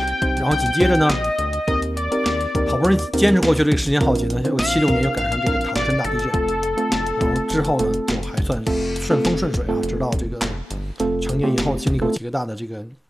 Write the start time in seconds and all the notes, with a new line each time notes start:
Already playing: C2 G5
0.08 closed hi-hat
0.22 C2 C4 D#4 G4 C5, kick, closed hi-hat
0.37 closed hi-hat
0.51 C2 G5, closed hi-hat
0.66 closed hi-hat
0.80 C2 C4 D#4 G4 C5, kick, closed hi-hat
0.95 closed hi-hat
1.09 A#1 D#5, snare, closed hi-hat
1.24 closed hi-hat
1.39 D2, closed hi-hat
1.53 closed hi-hat
1.67 D#2 C4 D#4 G4 A#4 D#5, kick, closed hi-hat
1.82 closed hi-hat
1.96 D5, closed hi-hat
2.11 C4 D#4 G4 A#4, closed hi-hat
2.26 D#2, snare, closed hi-hat
2.41 closed hi-hat
2.55 D#2 C4 D#4 G4 A#4, kick, closed hi-hat
2.70 closed hi-hat
2.84 D#2, closed hi-hat
2.99 closed hi-hat
3.13 D#2 C4 D#4 G4 A#4, closed hi-hat
3.28 closed hi-hat
3.43 D2, snare, closed hi-hat
3.57 closed hi-hat
3.72 A1, kick, closed hi-hat
3.86 closed hi-hat
4.01 A#1 C4 D4 F4 A#4, kick, closed hi-hat
4.15 closed hi-hat
4.30 closed hi-hat
4.44 C4 D4 F4 C5, closed hi-hat
4.59 A#1 F5, snare, closed hi-hat
4.74 closed hi-hat
4.88 A#1 C4 D4 F4 A#4, kick, closed hi-hat
5.03 closed hi-hat
5.17 A#1 F5, closed hi-hat
5.32 closed hi-hat
5.46 A#1 C4 D4 F4 A#4, kick, closed hi-hat
5.61 closed hi-hat
5.76 A1 D5, snare, closed hi-hat
5.90 closed hi-hat
6.05 G1 A4, closed hi-hat
6.19 closed hi-hat
6.34 F1 A3 C4 F4 A4, kick, closed hi-hat
6.48 closed hi-hat
6.63 closed hi-hat
6.77 A3 C4 F4 A4, closed hi-hat
6.92 F1, snare, closed hi-hat
7.07 closed hi-hat
7.21 F1 A3 C4 F4 A4, kick, closed hi-hat
7.36 closed hi-hat
7.50 F1, closed hi-hat
7.65 closed hi-hat
7.79 F1 A3 C4 F4 A4, closed hi-hat
7.94 closed hi-hat
8.08 F1, snare, closed hi-hat
8.23 closed hi-hat
8.37 G1, kick, closed hi-hat
8.52 closed hi-hat
8.67 F1 A3 C4 F4 A4, kick, closed hi-hat, crash
8.96 closed hi-hat
9.10 A3 C4 F4 A4
9.25 F1, snare, closed hi-hat
9.54 F1, kick, closed hi-hat
9.69 A3 C4 F4 A4
9.83 F1, closed hi-hat
10.12 F1, kick, closed hi-hat
10.41 F1, snare, clap, closed hi-hat
10.71 G1, closed hi-hat
11.00 F1 A3 C4 F4 A4, closed hi-hat
11.29 closed hi-hat
11.44 A3 C4 F4 G4
11.58 F1, snare, closed hi-hat
11.87 F1, kick, closed hi-hat
12.02 A3 C4 F4 A4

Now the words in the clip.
然后紧接着呢，好不容易坚持过去这个十年浩劫呢，又七六年又赶上这个唐山大地震，嗯，然后之后呢就还算顺风顺水啊，直到这个成年以后经历过几个大的这个